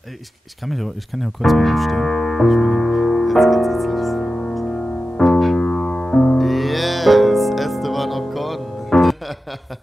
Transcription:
1.44 D#2
2.40 A#2
3.35 A#3 F#4 D#5
5.20 F2
6.13 C3
7.06 G#3 G#4 C5
8.92 F2

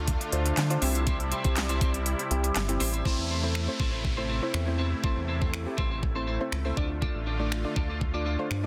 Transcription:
Already playing: D2 D3 A3 C4 D4 F4 A4
0.07 A3, muted clean electric guitar stroke, kick, closed hi-hat
0.21 D4, muted clean electric guitar stroke, closed hi-hat
0.32 D2 D4 F4 C5, closed hi-hat
0.45 A4, muted clean electric guitar stroke, closed hi-hat
0.57 D3 A3, muted clean electric guitar stroke, snare, clap, closed hi-hat
0.70 D4 F4 C5, muted clean electric guitar stroke, closed hi-hat
0.82 C2 C3 G3 C4 E4 G4 C5, open hi-hat
0.95 C4 E4 G4 C5, closed hi-hat
1.06 G3 C4 E4 G4 C5, kick, closed hi-hat
1.20 C4, muted clean electric guitar stroke, closed hi-hat
1.31 C4 E4 G4 C5, closed hi-hat
1.44 C2 C4 E4 G4 C5, kick, closed hi-hat
1.56 G3, muted clean electric guitar stroke, snare, clap, closed hi-hat
1.69 C4 E4 G4 C5, closed hi-hat
1.81 C4 E4 G4 C5, kick, closed hi-hat
1.94 G4, muted clean electric guitar stroke, closed hi-hat
2.06 G3, muted clean electric guitar stroke, closed hi-hat
2.19 C4, muted clean electric guitar stroke, closed hi-hat
2.31 C2 C4 E4 G4, closed hi-hat
2.44 G4, muted clean electric guitar stroke, closed hi-hat
2.55 G1 G3, muted clean electric guitar stroke, snare, clap, closed hi-hat
2.69 C4 E4 G4, muted clean electric guitar stroke, closed hi-hat
2.80 A1 C4 E4 G4 C5, open hi-hat
2.93 C4 E4 G4 C5, closed hi-hat
3.05 A1 C3 A3 C4 E4 A4 C5, kick, downlifter
3.18 E2
3.30 C4 E4 A4 C5
3.43 A3 C4 E4 A4 C5
3.55 finger snap
3.68 A3 C4 E4 C5, muted clean electric guitar stroke
3.79 A1 C4 E4 A4 C5, kick
3.92 C4 E4 A4 C5
4.04 muted clean electric guitar stroke, kick
4.17 A3 C4 E4 A4 C5
4.29 C4 E4 A4 C5
4.42 A3 C4 E4 C5, muted clean electric guitar stroke
4.54 E2, finger snap
4.67 A3 C4 E4 C5, muted clean electric guitar stroke
4.78 C4 E4 A4 C5
4.92 muted clean electric guitar stroke
5.03 A1 A3 C4 E4 A4 C5, kick
5.17 E2
5.28 C4 E4 A4 C5
5.41 A3 C4 E4 A4 C5, kick
5.53 finger snap, muted clean electric guitar stroke
5.66 A3 C4 E4 G4, muted clean electric guitar stroke
5.77 A1 C4 E4 A4 C5, kick
5.91 C4 E4 A4 C5
6.02 muted clean electric guitar stroke, kick
6.15 A3 C4 E4 A4 C5
6.27 C4 E4 A4 C5
6.40 A3 C4 E4 C5, muted clean electric guitar stroke
6.52 C#2, finger snap, muted clean electric guitar stroke
6.65 A3 C4 E4 A4 C5
6.77 D2 D3 A3 D4 F4 A4 D5, kick
6.90 muted clean electric guitar stroke
7.02 D4 F4 A4 D5, kick
7.15 A1
7.26 D4 F4 A4 D5
7.39 A3 D4 F4 A4 D5
7.51 finger snap, muted clean electric guitar stroke
7.64 A3 D4 F4 D5, muted clean electric guitar stroke
7.76 D2 D4 F4 A4 D5, kick
7.89 D4 F4 A4 D5
8.01 muted clean electric guitar stroke, kick
8.14 A3 D4 F4 A4 D5
8.25 D4 F4 A4 D5
8.39 A3 D4 F4 C5, muted clean electric guitar stroke
8.51 G2, finger snap
8.63 A3 D4, muted clean electric guitar stroke

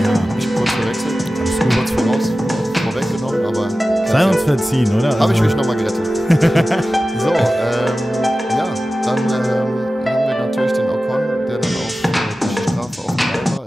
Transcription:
Already playing: A2 A3 C4 G4 B4
0.04 cross-stick, shaker
0.15 A1, kick, shaker
0.30 C2, shaker
0.41 open hi-hat, shaker
0.56 A1, shaker
0.67 kick, clap, shaker
0.82 kick, cross-stick, shaker
0.94 C2 A4, open hi-hat, shaker
1.09 shaker
1.19 kick, shaker
1.35 shaker
1.46 open hi-hat, shaker
1.61 A1, cross-stick, shaker
1.72 kick, clap, shaker
1.87 shaker
1.98 A2, open hi-hat, shaker
2.13 cross-stick, shaker
2.24 kick, shaker
2.38 A1, shaker
2.49 C2, cross-stick, open hi-hat, shaker
2.65 shaker
2.76 A1, kick, clap, shaker
2.91 kick, shaker
3.02 A1, cross-stick, open hi-hat, shaker
3.17 shaker
3.25 G3 A3 F4 G4 A4, shaker
3.30 A4 B4
3.54 shaker
3.69 shaker
3.80 E5, shaker
3.96 shaker
4.06 D5, shaker
4.22 shaker
4.32 B4, shaker
4.47 shaker
4.58 A4, shaker
4.74 shaker
4.85 shaker
5.00 shaker
5.11 shaker
5.26 shaker
5.34 G3 F4, shaker
5.39 A4 B4
5.63 shaker
5.78 shaker
5.89 shaker
6.04 shaker
6.15 shaker
6.30 shaker
6.41 shaker
6.56 shaker
6.67 shaker
6.82 shaker
6.94 G5, shaker
7.08 shaker
7.16 A3 C4 G4, shaker
7.22 B4 C5
7.35 E5, shaker
7.46 shaker
7.72 shaker
7.87 cross-stick, shaker
7.98 shaker
8.14 shaker
8.24 G5, shaker
8.39 cross-stick, shaker
8.50 G5, shaker
8.65 shaker
8.76 shaker
8.91 shaker
9.03 shaker
9.17 cross-stick, shaker
9.25 A3 G4, shaker
9.30 A4 C5
9.44 shaker
10.06 E5
10.32 D5
10.58 C5
11.10 A3 G4 B4 C5
11.63 kick, crash, shaker
11.89 open hi-hat, shaker
12.04 G1, cross-stick, shaker
12.15 kick, clap, shaker
12.31 shaker
12.41 G2, open hi-hat, shaker
12.56 cross-stick, shaker
12.67 G1, kick, shaker
12.82 A1, shaker
12.93 open hi-hat, shaker
13.08 G1, shaker
13.20 kick, clap, shaker
13.34 kick, cross-stick, shaker
13.46 B1, open hi-hat, shaker

